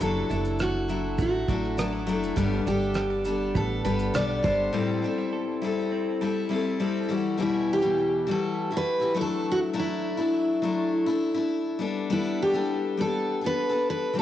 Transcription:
Already playing: F#4
0.00 F#1 F#3 D4 E4 A4, shaker
0.29 F#1 F#3 D4 E4 A4, shaker
0.45 shaker
0.59 F#4 A4, cross-stick, shaker
0.88 F#3 D4 E4 A4, shaker
1.18 A1 A3 F#4, kick, shaker
1.48 A1 F#3 D4 E4 A4, kick, shaker
1.64 cross-stick
1.77 F#3 D4 E4 A4, cross-stick, shaker
1.93 E4
2.07 F#1 F#3 A3 D4 E4 A4, shaker
2.23 shaker
2.36 G1 G3 B3 D4 A4, kick, shaker
2.67 G1 G3 B3 D4 G4 A4, shaker
2.94 G4, cross-stick, shaker
3.10 A4
3.25 G3 B3 D4 A4, shaker
3.55 A1 B3 A4, kick, shaker
3.85 G1 G3 B3 D4 A4 B4, shaker
3.99 shaker
4.14 B1 G3 B3 D4 A4 D5, cross-stick, shaker
4.42 G1 G3 B3 D4 A4 C5, kick, shaker
4.73 A2 G3 C4 E4 A4
5.02 G3 C4 D4 E4 A4
5.18 E4
5.33 A4
5.62 G3 C4 E4 A4
5.92 C4
6.21 G3 C4 E4 A4
6.49 G3 C4 E4 A4
6.80 G3 C4 E4 A4
7.09 E3 G3 E4 F#4
7.38 E2 B2 E3 G3 E4 F#4
7.42 E4
7.73 G4
7.82 E2 B2 E3 G3 E4
8.27 E3 G3 E4 F#4
8.31 A4
8.70 E3 G3 E4 F#4
8.77 B4
9.00 E3 G3 E4 F#4
9.14 F#3 A3 D4 E4
9.21 A4
9.52 F#4
9.73 F#3 A3 D4 E4
9.80 E4
10.17 F#3 A3 D4 E4
10.62 F#3 A3 D4 E4
11.06 A3 D4 E4
11.34 A3 D4 E4
11.79 G3 B3 D4 A4
12.10 G3 B3 D4 E4 A4
12.42 G4
12.53 G3 B3 D4 A4
12.98 G3 B3 D4 A4
13.41 B3 D4 A4
13.46 B4
13.69 B3 D4 A4
13.90 B4
14.13 E3 G3 C4 G4

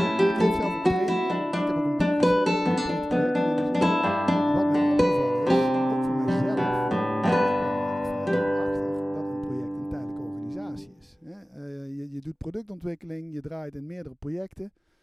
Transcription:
Already playing: A2 A3 C#4 E4
0.19 G4
0.40 A3 A4
0.62 E4
0.85 E2 F#4
1.08 E4
1.30 D3 D4
1.53 D4
2.00 D4
2.20 A2 B4
2.46 A4
2.65 G2 B3
2.77 D4
2.89 D4
3.11 D3 B3
3.35 D4
3.58 D3
3.74 D4
3.81 E4 A4
4.03 G2 D4
4.28 D4
4.74 D3
4.99 B4
5.47 C3 G4
5.74 D4
6.28 G3
6.57 B2
6.91 A2
7.23 G2 D3 B3
7.29 D4 B4
8.27 G4
8.33 B4

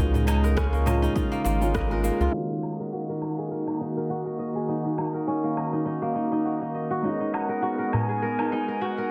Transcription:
Already playing: G#3 D#4 F#4 G#4 A#4 D#5
0.00 C#2 C#3 C#4 F4
0.14 D#4, darbuka dum, shaker
0.27 D#4, darbuka tek, low woodblock, shaker
0.44 A#4, cross-stick, darbuka ka, shaker
0.57 C#4, kick, cross-stick, shaker
0.73 A#3, shaker
0.86 G#3 C#4 F4 D#5, darbuka dum, low woodblock, shaker
1.02 D#4, shaker
1.16 D#4, kick, darbuka ka, shaker
1.32 A#3, shaker
1.44 G#1 A#3, darbuka tek, shaker
1.61 G#3 C#4 D#4 F4, shaker
1.74 D#5, kick, cross-stick, shaker
1.90 G#3 C#4 F4 A#4, shaker
2.04 A#3, darbuka tek, shaker
2.20 C#2 F4, darbuka tek, shaker
2.32 D#3 G#3 A#3 C#4 D#4 F#4, shaker
2.50 D#4
2.63 D#5, low woodblock, shaker
2.79 A#4, shaker
2.93 F#4
3.09 A#4
3.22 D#5, low woodblock, shaker
3.38 G#4
3.51 A#4, shaker
3.67 D#4, low woodblock, shaker
3.81 D#4
3.97 A#4
4.10 F#4, shaker
4.26 A#4
4.39 D#5, shaker
4.55 G#4
4.68 D#4, shaker
4.85 D#4, shaker
4.98 D#4, low woodblock, shaker
5.14 A#4, shaker
5.27 C#4
5.44 A#3
5.57 D#5, low woodblock, shaker
5.73 D#4, shaker
5.86 D#4, shaker
6.02 A#3, shaker
6.15 D#4, shaker
6.32 D#4, shaker
6.45 F#4, shaker
6.61 D#4, shaker
6.75 D#5, shaker
6.91 F#4, shaker
7.02 G#3 B3 C#4 D#4 F#4 A#4 F5, shaker
7.09 D#5
7.20 D#4, shaker
7.33 D#5 F#5, darbuka tek, low woodblock, shaker
7.49 A#4, shaker
7.62 F#4, shaker
7.79 A#4, shaker
7.92 D#5 G#5, darbuka dum, low woodblock, shaker
8.09 G#4, shaker
8.22 A#4, shaker
8.38 D#4, darbuka tek, low woodblock, shaker
8.52 D#4, darbuka tek, shaker
8.68 A#4, shaker
8.81 F#4 G#5, shaker
8.85 F#5
8.97 A#4, darbuka ka, shaker

